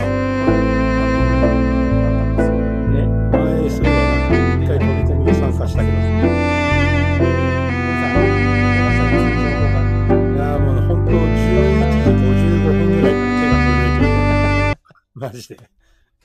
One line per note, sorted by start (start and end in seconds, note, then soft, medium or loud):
0.00 0.44 G1 medium
0.00 0.50 G3 medium
0.00 2.88 C4 medium
0.00 0.49 D4 medium
0.00 0.49 F4 medium
0.00 0.48 B4 medium
0.00 0.43 D5 medium
0.47 1.16 A1 medium
0.47 1.87 A2 medium
0.47 1.38 A3 medium
0.47 1.38 C4 medium
0.47 1.39 E4 medium
0.47 1.39 B4 medium
1.20 1.88 B1 medium
1.42 2.34 A3 medium
1.42 2.34 C4 medium
1.42 2.34 E4 medium
1.42 2.34 D5 medium
1.91 2.83 A1 medium
2.38 3.29 A3 medium
2.38 3.29 C4 medium
2.38 3.29 E4 medium
2.38 3.30 B4 medium
2.87 3.34 A1 medium
3.32 3.79 B1 medium
3.32 4.24 A3 medium
3.32 4.25 C4 medium
3.32 4.25 E4 medium
3.32 4.25 C5 medium
3.82 4.27 C2 medium
3.82 4.28 D4 loud
4.29 4.98 F1 medium
4.29 5.21 C3 medium
4.29 5.21 F3 medium
4.29 4.52 B3 medium
4.29 5.21 E4 medium
4.29 5.22 A4 medium
4.80 5.00 A3 medium
5.03 5.71 E1 medium
5.25 6.18 F3 medium
5.25 5.48 G3 medium
5.25 6.18 C4 medium
5.25 6.18 E4 medium
5.25 6.18 A4 medium
5.74 6.67 F1 medium
5.74 6.25 A3 medium
6.22 7.14 F3 medium
6.22 7.14 C4 medium
6.22 7.20 D4 loud
6.22 7.15 E4 medium
6.22 7.15 B4 medium
6.71 8.12 F1 medium
7.19 8.11 C3 medium
7.19 8.11 F3 medium
7.19 7.70 C4 medium
7.19 8.11 E4 medium
7.19 8.11 B4 medium
7.69 10.59 B3 medium
8.14 8.85 G1 medium
8.14 9.57 G2 medium
8.14 9.07 F3 medium
8.14 9.07 B3 medium
8.14 9.07 D4 medium
8.14 8.22 F#4 medium
8.22 9.11 G4 medium
8.88 9.57 A1 medium
9.11 10.04 F3 medium
9.11 10.04 B3 medium
9.11 10.05 D4 medium
9.11 10.05 F4 medium
9.60 10.54 G1 medium
10.09 11.03 F3 medium
10.09 11.03 B3 medium
10.09 11.03 D4 medium
10.09 11.03 G4 medium
10.58 11.04 G1 medium
11.07 11.53 A1 medium
11.07 12.08 A3 medium
11.07 11.55 F4 medium
11.07 11.54 B4 medium
11.56 12.02 D2 medium
11.56 11.80 A4 soft
11.56 11.80 D5 medium
11.81 12.28 B4 medium
11.81 12.27 F5 medium
12.05 13.48 G1 medium
12.05 13.48 G2 medium
12.05 13.06 G3 medium
12.05 12.98 B3 medium
12.05 12.99 D4 medium
12.05 12.99 G4 medium
13.02 13.95 B3 medium
13.02 14.00 B3 loud
13.02 13.96 D4 medium
13.02 13.96 G4 medium
13.52 13.97 D2 medium
13.99 14.73 G1 loud
13.99 14.73 B3 medium
13.99 14.73 D4 medium
13.99 14.73 A4 medium